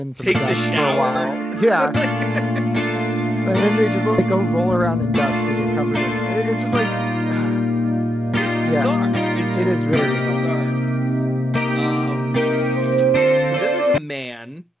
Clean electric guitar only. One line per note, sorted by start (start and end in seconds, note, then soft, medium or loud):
0.35 0.75 A#2 medium
0.35 0.75 A3 medium
0.35 0.76 D4 medium
0.35 0.73 F4 medium
0.75 1.95 A3 soft
0.75 1.96 D4 soft
0.75 1.98 F4 soft
1.95 2.73 A#2 medium
1.95 2.75 A3 soft
1.95 2.76 D4 medium
1.95 2.78 F4 medium
2.75 3.53 A#2 medium
2.75 3.55 A3 medium
2.75 3.56 D4 medium
2.75 3.60 F4 medium
3.55 5.13 A#2 medium
3.55 5.14 A3 medium
3.55 5.15 D4 medium
3.60 5.18 F4 medium
5.14 5.93 A#2 medium
5.14 5.94 A3 medium
5.14 5.95 D4 medium
5.14 5.97 F4 medium
5.94 6.71 A#2 medium
5.94 6.75 A3 medium
5.94 6.76 D4 medium
5.94 6.78 F4 medium
6.73 8.32 A#2 medium
6.73 8.35 G3 medium
6.77 8.36 D#4 medium
6.77 8.36 F4 medium
8.34 9.12 A#2 medium
8.34 9.14 G3 medium
8.34 9.16 D#4 medium
8.34 9.16 F4 medium
9.14 9.93 A#2 medium
9.14 9.95 G3 medium
9.14 9.97 D#4 medium
9.14 9.96 F4 medium
9.93 11.53 C3 medium
9.93 11.54 A#3 medium
9.97 11.55 D#4 medium
9.97 11.56 G4 medium
11.54 12.33 C3 medium
11.54 12.35 A#3 medium
11.54 12.36 D#4 medium
11.54 12.36 G4 medium
12.34 13.15 C3 medium
12.34 13.16 A#3 medium
12.34 13.15 D#4 medium
12.34 13.16 G4 medium
13.14 13.55 D3 medium
13.14 13.55 C4 medium
13.14 13.55 F4 medium
13.14 13.53 A4 medium
13.54 13.94 C4 soft
13.54 13.95 F4 soft
13.54 13.95 A4 soft
13.94 13.98 D3 medium